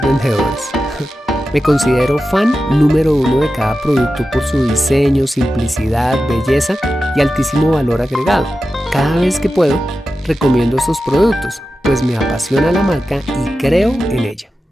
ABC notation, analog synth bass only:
X:1
M:4/4
L:1/8
Q:1/4=168
K:Gm
V:1 name="Analog synth bass" clef=bass
G,,, z G,,, z G,,, z2 G,,, | G,,,2 G,,,2 G,,, z G,,,2 | G,,,2 G,,,2 G,,, z G,,,2 | D,,2 D,,2 D,, z D,,2 |
D,,2 D,,2 D,, z D,,2 | G,,,2 G,,,2 G,,, z G,,,2 | G,,,2 G,,,2 G,,, z G,,,2 | G,,,2 G,,,2 G,,, z G,,,2 |
z2 G,,, z G,,, z G,,, G,,, | G,,,4 B,,,2 G,,, z |]